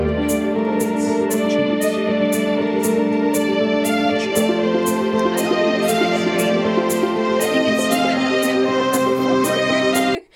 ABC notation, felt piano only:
X:1
M:4/4
L:1/16
Q:1/4=118
K:Gm
V:1 name="Felt piano"
A, D A, G A, D A, D A, G A, D A, D A, G | A, D A, D A, G A, D A, D A, G A, D A, D | A, G A, F A, F A, G A, F A, F A, G A, F | A, F A, G A, F A, F A, G A C A, c C c |
C G C G C c C G C G C c C G C G |]